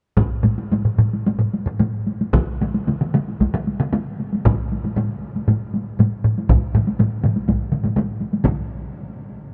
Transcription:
0.17 taiko loud
0.17 taiko low-mid medium
0.17 taiko high medium
0.44 taiko low-mid medium
0.44 taiko high medium
0.58 taiko high medium
0.72 taiko low-mid medium
0.72 taiko high medium
0.85 taiko low-mid medium
0.98 taiko low-mid medium
0.98 taiko high soft
1.13 taiko high soft
1.26 taiko high medium
1.39 taiko low-mid medium
1.53 taiko high soft
1.66 taiko low-mid medium
1.79 taiko low-mid loud
1.79 taiko high medium
2.07 taiko high soft
2.21 taiko high medium
2.33 taiko loud
2.33 taiko mid medium
2.33 taiko high medium
2.61 taiko mid medium
2.61 taiko high soft
2.74 taiko high medium
2.87 taiko mid medium
2.87 taiko high medium
3.01 taiko mid medium
3.14 taiko mid medium
3.14 taiko high medium
3.28 taiko high soft
3.40 taiko medium
3.40 taiko high medium
3.54 taiko mid medium
3.67 taiko high medium
3.80 taiko mid loud
3.93 taiko mid medium
3.93 taiko high medium
4.20 taiko high soft
4.33 taiko high medium
4.45 taiko loud
4.45 taiko low-mid medium
4.45 taiko high medium
4.72 taiko high soft
4.84 taiko low-mid medium
4.84 taiko high medium
4.96 taiko low-mid medium
4.96 taiko high medium
5.36 taiko high soft
5.48 taiko low-mid medium
5.48 taiko high medium
5.74 taiko high medium
5.99 taiko low-mid medium
5.99 taiko high medium
6.24 taiko low-mid medium
6.38 taiko high medium
6.49 taiko medium
6.49 taiko low-mid medium
6.49 taiko mid medium
6.49 taiko high medium
6.75 taiko low-mid medium
6.75 taiko mid medium
6.75 taiko high soft
6.87 taiko high medium
6.99 taiko low-mid medium
6.99 taiko mid medium
6.99 taiko high medium
7.24 taiko low-mid medium
7.24 taiko mid medium
7.24 taiko high soft
7.36 taiko high medium
7.48 taiko medium
7.48 taiko low-mid medium
7.48 taiko mid medium
7.48 taiko high medium
7.72 taiko low-mid medium
7.72 taiko mid medium
7.72 taiko high soft
7.84 taiko low-mid medium
7.84 taiko mid medium
7.84 taiko high soft
7.96 taiko low-mid medium
7.96 taiko mid medium
7.96 taiko high medium
8.21 taiko high soft
8.33 taiko high medium
8.44 taiko medium
8.44 taiko low-mid loud
8.44 taiko mid medium
8.44 taiko high medium

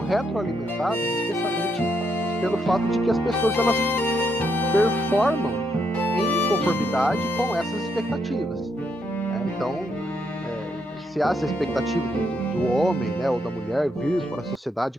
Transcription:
0.00 0.43 D#2 medium
0.00 0.46 G3 medium
0.00 0.21 G#4 medium
0.00 0.21 G#5 medium
0.24 0.44 D#4 soft
0.24 0.44 G4 soft
0.45 1.75 A#2 medium
0.45 0.89 F3 medium
0.68 0.88 F4 medium
0.68 1.04 D5 medium
0.68 0.76 F5 medium
0.89 1.81 F3 medium
0.89 1.25 F4 soft
0.89 1.34 A#4 medium
0.89 1.33 A#5 medium
1.12 1.48 D4 soft
1.33 1.70 F4 medium
1.33 1.78 G4 medium
1.33 1.80 G5 medium
1.56 1.79 D5 medium
1.78 2.64 F2 medium
1.78 2.66 A3 medium
1.78 2.88 F4 medium
1.78 2.89 F5 medium
2.01 2.36 D#5 medium
2.23 2.58 F4 medium
2.44 2.67 D#4 medium
2.66 3.09 A#1 medium
2.66 3.10 A#3 medium
2.88 3.08 F4 medium
2.88 3.09 A#4 medium
3.11 4.37 D#2 medium
3.11 3.54 A#3 medium
3.33 3.41 G4 medium
3.33 3.68 C5 medium
3.33 3.56 G5 loud
3.54 3.97 A#3 medium
3.54 3.90 G4 medium
3.54 3.99 C5 medium
3.54 3.99 C6 loud
3.77 4.11 C4 medium
3.97 4.39 A#3 medium
3.97 4.32 G4 medium
3.97 4.42 A#4 medium
3.97 4.43 A#5 loud
4.19 4.41 C5 medium
4.39 5.68 E2 medium
4.39 5.74 A#3 medium
4.39 5.51 G4 medium
4.39 5.51 G5 loud
4.61 4.98 C5 medium
4.85 5.20 G4 medium
5.08 5.43 C4 medium
5.29 5.64 G4 medium
5.51 5.73 C5 medium
5.73 6.61 F2 medium
5.73 6.64 A3 medium
5.95 6.03 A4 medium
5.95 6.31 C5 medium
5.95 6.20 A5 medium
6.18 6.54 F4 medium
6.18 6.64 D5 medium
6.18 6.65 D6 loud
6.42 6.64 C4 soft
6.62 7.09 G2 medium
6.62 7.09 A#3 medium
6.62 7.08 C5 medium
6.62 7.10 C6 medium
6.87 7.09 D4 soft
6.87 7.09 A#4 soft
7.09 8.06 F2 medium
7.09 7.58 A#3 medium
7.09 7.60 C5 medium
7.09 7.62 C6 medium
7.36 7.75 A#4 soft
7.58 8.10 A#3 medium
7.58 7.99 D4 soft
7.58 8.08 A#4 medium
7.58 8.09 A#5 medium
7.85 8.09 A#3 soft
8.08 8.55 F2 medium
8.08 8.35 A3 medium
8.31 8.53 C4 soft
8.31 8.53 C5 soft
8.53 9.43 A#1 soft
8.53 9.44 A#3 soft
8.53 9.44 D4 soft
8.53 9.44 A#4 soft
8.78 8.86 D3 soft
8.78 9.03 D4 soft
8.78 9.01 D4 soft
9.02 9.49 G3 medium
9.02 9.50 G3 medium
9.02 9.47 G3 medium
9.45 9.89 A#1 soft
9.45 9.92 F3 soft
9.45 9.90 A#3 soft
9.45 9.90 D4 soft
9.45 9.91 F4 soft
9.45 9.92 F4 soft
9.45 9.90 A#4 soft
9.89 11.20 C2 soft
9.89 11.02 D#3 medium
9.89 11.20 D#4 soft
9.89 11.01 D#4 medium
9.89 11.21 A4 soft
9.93 11.02 D#4 soft
11.24 11.66 D2 soft
11.24 11.67 D4 soft
11.24 11.67 F4 soft
11.24 12.16 F4 medium
11.24 11.68 A#4 soft
11.24 12.16 A#4 medium
11.47 11.53 F3 medium
11.63 11.70 C4 soft
11.68 12.12 D2 soft
11.68 12.13 A#3 medium
11.68 12.12 D4 soft
11.68 12.12 F4 soft
11.68 12.12 A#4 soft
12.12 12.57 D#2 soft
12.12 12.22 A3 medium
12.12 12.56 C4 soft
12.12 12.57 G4 soft
12.12 12.58 G4 soft
12.12 12.57 C5 soft
12.12 13.78 C5 medium
12.36 12.58 G3 medium
12.57 13.02 F2 soft
12.57 13.07 G3 medium
12.57 13.02 C4 soft
12.57 13.03 A4 soft
12.57 13.75 A4 soft
12.57 13.03 C5 soft
13.03 13.94 F2 soft
13.03 13.75 F3 soft
13.03 13.94 C4 soft
13.03 13.95 A4 soft
13.03 13.95 C5 soft
13.95 14.55 A#1 soft
13.95 14.55 A#3 soft
13.95 14.55 F4 soft
13.95 14.55 D5 soft
13.95 14.40 D5 soft
13.95 14.55 D5 soft
14.20 14.28 D3 medium
14.43 14.55 G3 medium
14.43 14.55 C5 soft

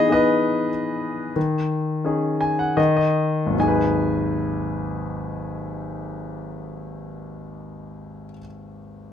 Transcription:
0.00 1.32 E3 medium
0.00 0.09 B3 medium
0.00 0.09 D#4 medium
0.00 0.09 G#4 medium
0.00 0.11 D#5 medium
0.09 0.70 B3 soft
0.09 0.69 D#4 soft
0.09 0.70 G#4 soft
0.09 2.75 D#5 medium
0.13 1.35 B4 medium
1.36 2.74 D#3 soft
2.04 2.76 C#4 soft
2.04 2.76 D#4 soft
2.04 2.76 G#4 soft
2.41 2.58 G#5 medium
2.59 2.77 F#5 medium
2.77 3.54 D#3 medium
2.77 2.95 D#5 medium
2.97 3.53 D#5 medium
3.46 8.24 G#1 soft
3.50 8.29 D#2 soft
3.55 8.33 F#3 soft
3.59 8.37 D#4 soft
3.59 8.38 G#5 medium
3.63 8.41 G#4 soft
3.68 8.46 B4 soft

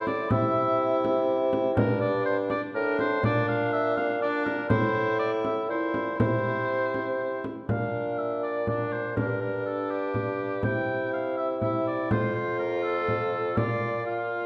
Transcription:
0.00 0.31 A2 medium
0.00 0.30 E4 medium
0.07 0.32 D5 loud
0.07 frame drum medium
0.31 1.75 C3 medium
0.31 1.75 E4 medium
0.31 1.28 E5 loud
0.31 frame drum medium
1.05 frame drum medium
1.53 frame drum medium
1.77 2.58 G2 medium
1.77 2.72 D4 medium
1.77 2.00 A#4 loud
1.77 frame drum medium
2.00 2.25 D5 loud
2.26 2.37 C5 loud
2.50 2.61 D5 loud
2.50 frame drum medium
2.75 3.25 A2 medium
2.75 3.23 D4 medium
2.75 2.99 A#4 loud
2.99 3.24 C5 loud
2.99 frame drum medium
3.23 4.70 A#2 medium
3.23 4.20 D4 medium
3.23 3.48 D5 loud
3.23 frame drum medium
3.49 3.72 F5 loud
3.73 3.96 E5 loud
3.97 4.21 F5 loud
3.97 frame drum soft
4.22 4.70 D4 medium
4.22 4.44 D5 loud
4.45 4.69 A#4 medium
4.45 frame drum medium
4.69 5.71 A2 medium
4.69 5.68 E4 medium
4.69 5.18 C5 loud
4.69 frame drum medium
5.19 5.31 D5 medium
5.45 5.69 E5 medium
5.45 frame drum soft
5.70 6.19 A#2 medium
5.70 6.19 E4 medium
5.70 6.19 C5 medium
5.94 frame drum medium
6.19 7.42 C3 medium
6.19 7.46 E4 medium
6.19 7.42 C5 loud
6.19 frame drum medium
6.94 frame drum soft
7.44 frame drum medium
7.69 9.18 A#2 medium
7.69 8.63 D4 medium
7.69 8.20 F5 medium
7.69 frame drum medium
8.18 8.42 E5 medium
8.43 8.67 D5 medium
8.67 9.16 D4 medium
8.67 8.94 D5 medium
8.67 frame drum medium
8.92 9.16 C5 medium
9.16 10.65 G2 medium
9.16 10.61 D4 medium
9.16 9.41 A#4 medium
9.16 frame drum medium
9.42 9.65 A#4 medium
9.66 9.92 A4 medium
9.91 10.64 G4 medium
10.14 frame drum medium
10.63 12.10 C3 medium
10.63 11.60 E4 medium
10.63 11.12 G5 loud
10.63 frame drum medium
11.13 11.37 F5 medium
11.37 11.48 E5 medium
11.62 12.13 E4 medium
11.62 11.86 E5 medium
11.62 frame drum medium
11.87 12.11 D5 medium
12.11 13.54 F2 medium
12.11 13.57 F4 medium
12.11 12.34 C5 medium
12.11 frame drum medium
12.35 12.59 C5 medium
12.59 12.82 A#4 medium
12.83 13.59 A4 loud
13.08 frame drum medium
13.57 14.46 A#2 medium
13.57 14.05 F4 medium
13.57 14.06 D5 loud
13.57 frame drum medium
14.06 14.46 F4 medium
14.06 14.46 F5 medium

